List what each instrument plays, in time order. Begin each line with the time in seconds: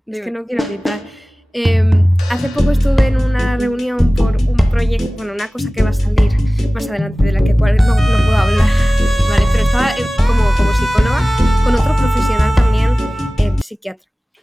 0.59 snare
0.85 snare
1.65 floor tom
1.92 floor tom
2.19 crash
2.39 tonewheel organ E2 B2, closed hi-hat
2.58 fingered electric bass E1, tonewheel organ E3 G#3 B3, closed hi-hat
2.80 closed hi-hat
2.98 fingered electric bass G#1, kick, cross-stick, closed hi-hat
3.18 tonewheel organ E2 B2, closed hi-hat
3.39 tonewheel organ E3 G#3 B3, closed hi-hat
3.58 tonewheel organ G#3 B3, closed hi-hat
3.79 closed hi-hat
3.98 fingered electric bass E1, tonewheel organ E2 B2, closed hi-hat
4.17 fingered electric bass F#1, tonewheel organ E3 G#3 B3, closed hi-hat
4.38 tonewheel organ E2 B2, closed hi-hat
4.59 fingered electric bass E1, kick, cross-stick, closed hi-hat
4.78 tonewheel organ E2 B2, closed hi-hat
4.98 tonewheel organ E3 G#3 B3, closed hi-hat
5.18 closed hi-hat
5.39 closed hi-hat
5.58 tonewheel organ F#2 C#3, closed hi-hat
5.78 fingered electric bass F#1, tonewheel organ F#3 A3 C#4, closed hi-hat
6.00 closed hi-hat
6.18 fingered electric bass G#1, kick, cross-stick, closed hi-hat
6.38 tonewheel organ F#2 C#3, closed hi-hat
6.59 tonewheel organ F#3 A3 C#4, closed hi-hat
6.79 tonewheel organ A3 C#4, closed hi-hat
6.99 high tom
7.19 fingered electric bass F#1, tonewheel organ F#2 C#3, high tom
7.39 fingered electric bass A1, tonewheel organ F#3 A3 C#4, mid tom
7.59 tonewheel organ F#2 C#3, mid tom
7.79 fingered electric bass A1, harmonica F#5, kick, mid tom
7.99 tonewheel organ F#2 C#3, harmonica D#5, mid tom
8.19 tonewheel organ F#3 A3 C#4, floor tom
8.38 floor tom
8.58 fingered electric bass E1, harmonica C#5, closed hi-hat
8.78 tonewheel organ E2 B2, closed hi-hat
8.98 tonewheel organ E3 G#3 B3, closed hi-hat
9.19 fingered electric bass F#1, closed hi-hat
9.38 fingered electric bass E1, kick, cross-stick, closed hi-hat
9.59 tonewheel organ E2 B2, closed hi-hat
9.79 tonewheel organ E3 G#3 B3, closed hi-hat
9.99 tonewheel organ E2 B2, closed hi-hat
10.18 fingered electric bass E1, harmonica B4, closed hi-hat
10.38 tonewheel organ E2 B2, closed hi-hat
10.57 fingered electric bass G#1, tonewheel organ E3 G#3 B3, closed hi-hat
10.78 tonewheel organ E2 B2, closed hi-hat
10.98 fingered electric bass B1, kick, cross-stick, closed hi-hat
11.18 tonewheel organ E2 B2, closed hi-hat
11.22 harmonica A4
11.38 fingered electric bass E1, tonewheel organ E3 G#3 B3, closed hi-hat
11.57 closed hi-hat
11.77 fingered electric bass F#1, harmonica A4, closed hi-hat
11.98 tonewheel organ F#2 C#3, closed hi-hat
12.17 tonewheel organ F#3 A3 C#4, closed hi-hat
12.39 fingered electric bass C#2, closed hi-hat
12.57 fingered electric bass A1, kick, cross-stick, closed hi-hat
12.78 tonewheel organ F#2 C#3, closed hi-hat
12.98 tonewheel organ F#3 A3 C#4, closed hi-hat
13.19 tonewheel organ F#2 C#3, closed hi-hat
13.38 fingered electric bass F#1, closed hi-hat
13.58 tonewheel organ F#2 C#3, closed hi-hat